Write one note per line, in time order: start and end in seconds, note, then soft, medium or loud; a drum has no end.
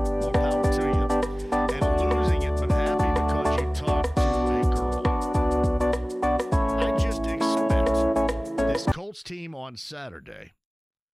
0.00 0.31 G1 loud
0.00 1.79 D3 medium
0.00 1.79 G3 medium
0.00 0.28 B3 loud
0.00 1.79 B3 medium
0.00 0.28 D4 medium
0.00 0.28 G4 medium
0.00 1.79 G4 medium
0.00 0.28 D5 loud
0.05 shaker medium
0.22 shaker medium
0.34 0.62 B3 medium
0.34 0.62 D4 medium
0.34 0.62 G4 medium
0.34 0.62 D5 medium
0.34 kick loud
0.34 cross-stick loud
0.34 shaker medium
0.51 shaker medium
0.64 1.00 G1 loud
0.64 1.06 B3 medium
0.64 1.06 D4 medium
0.64 1.06 G4 medium
0.64 1.06 D5 loud
0.64 kick loud
0.64 shaker medium
0.81 shaker medium
0.93 kick loud
0.93 shaker medium
1.09 1.43 G1 medium
1.09 1.20 B3 medium
1.09 1.20 D4 medium
1.09 1.20 G4 medium
1.09 1.21 D5 medium
1.09 shaker medium
1.23 cross-stick medium
1.23 shaker medium
1.39 shaker medium
1.52 1.75 G1 loud
1.52 1.66 B3 medium
1.52 1.66 D4 medium
1.52 1.66 G4 medium
1.52 1.66 D5 medium
1.52 shaker medium
1.69 cross-stick medium
1.69 shaker medium
1.81 2.66 D2 loud
1.81 4.00 D3 medium
1.81 4.00 F#3 medium
1.81 2.64 A3 loud
1.81 4.00 A3 medium
1.81 2.64 D4 medium
1.81 4.00 F#4 loud
1.81 2.64 F#4 medium
1.81 2.64 D5 loud
1.81 kick loud
1.81 shaker medium
1.98 shaker medium
2.11 cross-stick medium
2.11 shaker soft
2.28 kick medium
2.28 shaker medium
2.41 shaker medium
2.57 shaker medium
2.70 2.97 A3 medium
2.70 2.97 D4 medium
2.70 2.97 F#4 medium
2.70 2.97 D5 medium
2.70 kick loud
2.70 shaker medium
2.86 high timbale medium
2.86 shaker medium
2.99 3.36 D2 loud
2.99 3.41 A3 loud
2.99 3.41 D4 medium
2.99 3.41 F#4 medium
2.99 3.41 D5 loud
2.99 kick medium
2.99 shaker medium
3.16 cross-stick medium
3.16 shaker medium
3.29 shaker medium
3.45 3.79 D2 medium
3.45 3.56 A3 medium
3.45 3.56 D4 medium
3.45 3.56 F#4 medium
3.45 3.56 D5 medium
3.45 shaker medium
3.58 cross-stick medium
3.58 shaker medium
3.75 shaker medium
3.87 4.11 D2 medium
3.87 4.01 A3 medium
3.87 4.01 D4 medium
3.87 4.01 F#4 medium
3.87 4.01 D5 medium
3.87 kick medium
3.87 high timbale medium
3.87 shaker medium
4.04 cross-stick medium
4.04 shaker medium
4.17 4.53 B1 loud
4.17 6.50 F#3 medium
4.17 4.99 B3 medium
4.17 6.50 B3 medium
4.17 4.99 D4 medium
4.17 6.50 D4 medium
4.17 6.50 F#4 medium
4.17 4.99 F#4 medium
4.17 4.99 D5 loud
4.17 kick loud
4.17 crash medium
4.17 shaker medium
4.33 shaker medium
4.46 shaker soft
4.63 4.96 B1 loud
4.63 kick medium
4.63 shaker medium
4.76 shaker medium
4.92 shaker medium
5.05 5.32 B3 medium
5.05 5.33 D4 medium
5.05 5.33 F#4 medium
5.05 5.33 D5 medium
5.05 kick loud
5.05 cross-stick loud
5.05 shaker medium
5.21 shaker medium
5.34 5.82 C#2 medium
5.34 5.76 B3 loud
5.34 5.77 D4 medium
5.34 5.77 F#4 medium
5.34 5.77 D5 loud
5.34 kick loud
5.34 shaker medium
5.51 shaker medium
5.64 kick medium
5.64 shaker medium
5.80 6.04 B1 medium
5.80 5.91 B3 medium
5.80 5.91 D4 medium
5.80 5.91 F#4 medium
5.80 5.91 D5 medium
5.80 shaker medium
5.93 cross-stick medium
5.93 shaker medium
6.10 shaker medium
6.22 6.36 B1 medium
6.22 6.36 B3 medium
6.22 6.36 D4 medium
6.22 6.36 F#4 medium
6.22 6.36 D5 medium
6.22 shaker medium
6.39 cross-stick medium
6.39 shaker medium
6.52 6.88 A1 loud
6.52 8.85 C#3 medium
6.52 8.85 E3 medium
6.52 7.34 A3 loud
6.52 8.85 A3 medium
6.52 7.34 C#4 medium
6.52 7.34 E4 medium
6.52 8.85 E4 loud
6.52 7.34 C#5 loud
6.52 kick loud
6.52 shaker medium
6.69 shaker medium
6.82 cross-stick medium
6.82 shaker soft
6.98 7.32 A1 medium
6.98 kick medium
6.98 shaker medium
7.11 shaker medium
7.28 shaker medium
7.40 7.68 A3 medium
7.40 7.68 C#4 medium
7.40 7.68 E4 medium
7.40 7.68 C#5 medium
7.40 shaker medium
7.57 high timbale medium
7.57 shaker medium
7.70 8.06 B1 loud
7.70 8.12 A3 medium
7.70 8.12 C#4 medium
7.70 8.12 E4 medium
7.70 8.12 C#5 loud
7.70 kick medium
7.70 shaker medium
7.86 cross-stick medium
7.86 shaker medium
7.99 shaker medium
8.16 8.39 A1 medium
8.16 8.26 A3 medium
8.16 8.26 C#4 medium
8.16 8.27 E4 medium
8.16 8.27 C#5 medium
8.16 shaker medium
8.29 cross-stick loud
8.29 shaker medium
8.45 shaker medium
8.58 8.71 A1 medium
8.58 8.72 A3 medium
8.58 8.72 C#4 medium
8.58 8.72 E4 medium
8.58 8.72 C#5 medium
8.58 high timbale medium
8.58 shaker medium
8.75 cross-stick medium
8.75 shaker medium
8.87 8.92 G1 loud
8.87 8.92 D3 medium
8.87 8.92 G3 medium
8.87 8.92 B3 loud
8.87 8.92 B3 medium
8.87 8.92 D4 medium
8.87 8.92 G4 medium
8.87 8.92 D5 loud
8.87 kick loud
8.87 shaker medium